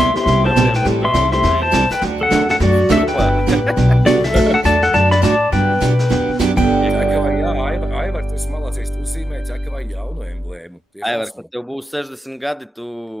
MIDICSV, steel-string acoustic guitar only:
0, 0, Header, 1, 2, 480
1, 0, Start_track
1, 0, Key_signature, 1, "major"
1, 0, Tempo, 291687
1, 1400, Time_signature, 4, 2, 24, 8
1, 19635, End_track
2, 0, Start_track
2, 0, Title_t, "Steel-string acoustic guitar"
2, 0, Program_c, 0, 25
2, 453, Note_on_c, 0, 48, 55
2, 453, Note_on_c, 0, 55, 60
2, 453, Note_on_c, 0, 59, 55
2, 464, Note_on_c, 0, 67, 64
2, 466, Note_on_c, 0, 64, 56
2, 768, Note_off_c, 0, 48, 0
2, 768, Note_off_c, 0, 55, 0
2, 768, Note_off_c, 0, 59, 0
2, 773, Note_off_c, 0, 67, 0
2, 774, Note_off_c, 0, 64, 0
2, 926, Note_on_c, 0, 48, 89
2, 931, Note_on_c, 0, 59, 85
2, 932, Note_on_c, 0, 55, 82
2, 940, Note_on_c, 0, 64, 99
2, 941, Note_on_c, 0, 67, 92
2, 1102, Note_off_c, 0, 48, 0
2, 1105, Note_off_c, 0, 55, 0
2, 1105, Note_off_c, 0, 59, 0
2, 1109, Note_off_c, 0, 64, 0
2, 1109, Note_off_c, 0, 67, 0
2, 1393, Note_on_c, 0, 52, 56
2, 1400, Note_on_c, 0, 55, 55
2, 1406, Note_on_c, 0, 60, 50
2, 1411, Note_on_c, 0, 64, 66
2, 1415, Note_on_c, 0, 69, 61
2, 1718, Note_off_c, 0, 52, 0
2, 1721, Note_off_c, 0, 55, 0
2, 1725, Note_off_c, 0, 60, 0
2, 1727, Note_off_c, 0, 64, 0
2, 1729, Note_off_c, 0, 69, 0
2, 1873, Note_on_c, 0, 52, 64
2, 1882, Note_on_c, 0, 55, 75
2, 1884, Note_on_c, 0, 60, 65
2, 1886, Note_on_c, 0, 64, 69
2, 1894, Note_on_c, 0, 69, 88
2, 2055, Note_off_c, 0, 52, 0
2, 2060, Note_off_c, 0, 55, 0
2, 2061, Note_off_c, 0, 60, 0
2, 2062, Note_off_c, 0, 64, 0
2, 2066, Note_off_c, 0, 69, 0
2, 2350, Note_on_c, 0, 52, 58
2, 2354, Note_on_c, 0, 55, 58
2, 2355, Note_on_c, 0, 60, 59
2, 2361, Note_on_c, 0, 64, 68
2, 2368, Note_on_c, 0, 69, 68
2, 2677, Note_off_c, 0, 52, 0
2, 2679, Note_off_c, 0, 55, 0
2, 2679, Note_off_c, 0, 60, 0
2, 2682, Note_off_c, 0, 64, 0
2, 2686, Note_off_c, 0, 69, 0
2, 2819, Note_on_c, 0, 52, 90
2, 2828, Note_on_c, 0, 55, 95
2, 2831, Note_on_c, 0, 60, 84
2, 2836, Note_on_c, 0, 64, 104
2, 2843, Note_on_c, 0, 69, 92
2, 3009, Note_off_c, 0, 52, 0
2, 3013, Note_off_c, 0, 55, 0
2, 3015, Note_off_c, 0, 60, 0
2, 3018, Note_off_c, 0, 64, 0
2, 3021, Note_off_c, 0, 69, 0
2, 3314, Note_on_c, 0, 54, 60
2, 3316, Note_on_c, 0, 50, 65
2, 3324, Note_on_c, 0, 57, 53
2, 3325, Note_on_c, 0, 62, 63
2, 3331, Note_on_c, 0, 66, 59
2, 3639, Note_off_c, 0, 54, 0
2, 3640, Note_off_c, 0, 50, 0
2, 3644, Note_off_c, 0, 57, 0
2, 3645, Note_off_c, 0, 62, 0
2, 3647, Note_off_c, 0, 66, 0
2, 3791, Note_on_c, 0, 50, 73
2, 3795, Note_on_c, 0, 54, 75
2, 3804, Note_on_c, 0, 57, 83
2, 3808, Note_on_c, 0, 62, 78
2, 3811, Note_on_c, 0, 66, 74
2, 3975, Note_off_c, 0, 50, 0
2, 3977, Note_off_c, 0, 54, 0
2, 3982, Note_off_c, 0, 57, 0
2, 3984, Note_off_c, 0, 62, 0
2, 3985, Note_off_c, 0, 66, 0
2, 4276, Note_on_c, 0, 54, 58
2, 4278, Note_on_c, 0, 50, 50
2, 4284, Note_on_c, 0, 57, 64
2, 4294, Note_on_c, 0, 62, 63
2, 4296, Note_on_c, 0, 66, 63
2, 4600, Note_off_c, 0, 54, 0
2, 4602, Note_off_c, 0, 50, 0
2, 4604, Note_off_c, 0, 57, 0
2, 4609, Note_off_c, 0, 62, 0
2, 4611, Note_off_c, 0, 66, 0
2, 4753, Note_on_c, 0, 54, 88
2, 4754, Note_on_c, 0, 50, 77
2, 4762, Note_on_c, 0, 57, 82
2, 4766, Note_on_c, 0, 62, 89
2, 4768, Note_on_c, 0, 66, 98
2, 4936, Note_off_c, 0, 54, 0
2, 4937, Note_off_c, 0, 50, 0
2, 4941, Note_off_c, 0, 57, 0
2, 4943, Note_off_c, 0, 62, 0
2, 4944, Note_off_c, 0, 66, 0
2, 5227, Note_on_c, 0, 54, 51
2, 5228, Note_on_c, 0, 50, 45
2, 5234, Note_on_c, 0, 59, 58
2, 5239, Note_on_c, 0, 62, 60
2, 5243, Note_on_c, 0, 67, 54
2, 5556, Note_off_c, 0, 54, 0
2, 5557, Note_off_c, 0, 50, 0
2, 5560, Note_off_c, 0, 59, 0
2, 5562, Note_off_c, 0, 62, 0
2, 5564, Note_off_c, 0, 67, 0
2, 5701, Note_on_c, 0, 50, 74
2, 5709, Note_on_c, 0, 54, 72
2, 5714, Note_on_c, 0, 59, 74
2, 5719, Note_on_c, 0, 67, 77
2, 5724, Note_on_c, 0, 62, 75
2, 5891, Note_off_c, 0, 50, 0
2, 5895, Note_off_c, 0, 54, 0
2, 5897, Note_off_c, 0, 59, 0
2, 5900, Note_off_c, 0, 67, 0
2, 5902, Note_off_c, 0, 62, 0
2, 6193, Note_on_c, 0, 50, 55
2, 6202, Note_on_c, 0, 59, 51
2, 6203, Note_on_c, 0, 54, 58
2, 6210, Note_on_c, 0, 62, 58
2, 6211, Note_on_c, 0, 67, 66
2, 6519, Note_off_c, 0, 50, 0
2, 6524, Note_off_c, 0, 59, 0
2, 6525, Note_off_c, 0, 54, 0
2, 6528, Note_off_c, 0, 62, 0
2, 6529, Note_off_c, 0, 67, 0
2, 6677, Note_on_c, 0, 50, 80
2, 6683, Note_on_c, 0, 54, 78
2, 6685, Note_on_c, 0, 59, 85
2, 6694, Note_on_c, 0, 62, 85
2, 6695, Note_on_c, 0, 67, 86
2, 6859, Note_off_c, 0, 50, 0
2, 6862, Note_off_c, 0, 54, 0
2, 6863, Note_off_c, 0, 59, 0
2, 6867, Note_off_c, 0, 62, 0
2, 6868, Note_off_c, 0, 67, 0
2, 7156, Note_on_c, 0, 50, 59
2, 7165, Note_on_c, 0, 54, 54
2, 7168, Note_on_c, 0, 57, 52
2, 7169, Note_on_c, 0, 62, 51
2, 7173, Note_on_c, 0, 66, 58
2, 7481, Note_off_c, 0, 50, 0
2, 7486, Note_off_c, 0, 54, 0
2, 7487, Note_off_c, 0, 57, 0
2, 7488, Note_off_c, 0, 62, 0
2, 7490, Note_off_c, 0, 66, 0
2, 7624, Note_on_c, 0, 50, 66
2, 7635, Note_on_c, 0, 57, 72
2, 7637, Note_on_c, 0, 54, 73
2, 7641, Note_on_c, 0, 62, 79
2, 7645, Note_on_c, 0, 66, 69
2, 7813, Note_off_c, 0, 50, 0
2, 7818, Note_off_c, 0, 57, 0
2, 7819, Note_off_c, 0, 54, 0
2, 7821, Note_off_c, 0, 62, 0
2, 7823, Note_off_c, 0, 66, 0
2, 8112, Note_on_c, 0, 50, 57
2, 8120, Note_on_c, 0, 54, 60
2, 8123, Note_on_c, 0, 57, 54
2, 8130, Note_on_c, 0, 62, 65
2, 8135, Note_on_c, 0, 66, 72
2, 8439, Note_off_c, 0, 50, 0
2, 8444, Note_off_c, 0, 54, 0
2, 8445, Note_off_c, 0, 57, 0
2, 8449, Note_off_c, 0, 62, 0
2, 8451, Note_off_c, 0, 66, 0
2, 8586, Note_on_c, 0, 50, 79
2, 8589, Note_on_c, 0, 54, 93
2, 8597, Note_on_c, 0, 57, 93
2, 8604, Note_on_c, 0, 62, 96
2, 8606, Note_on_c, 0, 66, 86
2, 8774, Note_off_c, 0, 50, 0
2, 8775, Note_off_c, 0, 54, 0
2, 8780, Note_off_c, 0, 57, 0
2, 8783, Note_off_c, 0, 62, 0
2, 8784, Note_off_c, 0, 66, 0
2, 9086, Note_on_c, 0, 50, 55
2, 9090, Note_on_c, 0, 54, 56
2, 9096, Note_on_c, 0, 67, 54
2, 9097, Note_on_c, 0, 59, 48
2, 9097, Note_on_c, 0, 62, 61
2, 9406, Note_off_c, 0, 50, 0
2, 9408, Note_off_c, 0, 54, 0
2, 9411, Note_off_c, 0, 67, 0
2, 9412, Note_off_c, 0, 59, 0
2, 9412, Note_off_c, 0, 62, 0
2, 9552, Note_on_c, 0, 50, 74
2, 9554, Note_on_c, 0, 54, 79
2, 9563, Note_on_c, 0, 59, 77
2, 9567, Note_on_c, 0, 62, 67
2, 9570, Note_on_c, 0, 67, 76
2, 9737, Note_off_c, 0, 50, 0
2, 9738, Note_off_c, 0, 54, 0
2, 9743, Note_off_c, 0, 59, 0
2, 9744, Note_off_c, 0, 62, 0
2, 9746, Note_off_c, 0, 67, 0
2, 10024, Note_on_c, 0, 50, 58
2, 10032, Note_on_c, 0, 54, 59
2, 10035, Note_on_c, 0, 59, 67
2, 10041, Note_on_c, 0, 62, 59
2, 10042, Note_on_c, 0, 67, 65
2, 10356, Note_off_c, 0, 50, 0
2, 10359, Note_off_c, 0, 54, 0
2, 10361, Note_off_c, 0, 59, 0
2, 10364, Note_off_c, 0, 62, 0
2, 10364, Note_off_c, 0, 67, 0
2, 10515, Note_on_c, 0, 50, 76
2, 10520, Note_on_c, 0, 54, 83
2, 10526, Note_on_c, 0, 59, 84
2, 10529, Note_on_c, 0, 62, 89
2, 10533, Note_on_c, 0, 67, 94
2, 10699, Note_off_c, 0, 50, 0
2, 10701, Note_off_c, 0, 54, 0
2, 10704, Note_off_c, 0, 59, 0
2, 10706, Note_off_c, 0, 62, 0
2, 10707, Note_off_c, 0, 67, 0
2, 10803, Note_on_c, 0, 43, 74
2, 10808, Note_on_c, 0, 50, 75
2, 10825, Note_on_c, 0, 59, 74
2, 10839, Note_on_c, 0, 62, 82
2, 10850, Note_on_c, 0, 67, 78
2, 17306, Note_off_c, 0, 43, 0
2, 17309, Note_off_c, 0, 50, 0
2, 17317, Note_off_c, 0, 59, 0
2, 17324, Note_off_c, 0, 62, 0
2, 17330, Note_off_c, 0, 67, 0
2, 19635, End_track
0, 0, End_of_file